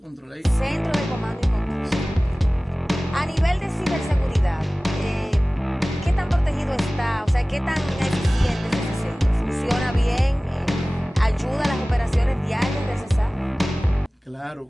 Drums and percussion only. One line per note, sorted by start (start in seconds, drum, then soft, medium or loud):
0.45 kick medium
0.45 closed hi-hat medium
0.94 snare loud
0.94 closed hi-hat medium
1.43 kick medium
1.43 closed hi-hat medium
1.92 snare loud
1.92 closed hi-hat medium
2.17 kick medium
2.41 kick loud
2.41 closed hi-hat medium
2.90 snare loud
2.90 closed hi-hat medium
3.37 kick medium
3.37 closed hi-hat medium
3.86 snare loud
3.86 closed hi-hat medium
4.11 kick medium
4.35 kick loud
4.35 closed hi-hat soft
4.61 snare soft
4.85 snare medium
4.85 closed hi-hat medium
5.33 kick loud
5.33 closed hi-hat medium
5.82 snare loud
5.82 closed hi-hat medium
6.06 kick medium
6.31 kick loud
6.31 closed hi-hat medium
6.79 snare medium
6.79 closed hi-hat medium
7.28 kick loud
7.28 closed hi-hat medium
7.76 snare medium
7.76 closed hi-hat medium
7.89 snare medium
8.02 snare medium
8.13 snare medium
8.25 kick loud
8.25 closed hi-hat soft
8.25 crash medium
8.49 snare soft
8.72 snare loud
8.72 closed hi-hat medium
9.21 kick loud
9.21 closed hi-hat medium
9.71 snare loud
9.71 closed hi-hat medium
9.95 kick medium
10.18 kick loud
10.18 closed hi-hat medium
10.68 snare medium
10.68 closed hi-hat medium
11.16 kick loud
11.16 closed hi-hat medium
11.65 snare loud
11.65 closed hi-hat medium
11.90 kick medium
12.13 kick loud
12.13 closed hi-hat soft
12.62 snare loud
12.62 closed hi-hat medium
13.11 kick loud
13.11 closed hi-hat medium
13.60 snare loud
13.60 closed hi-hat medium
13.84 kick medium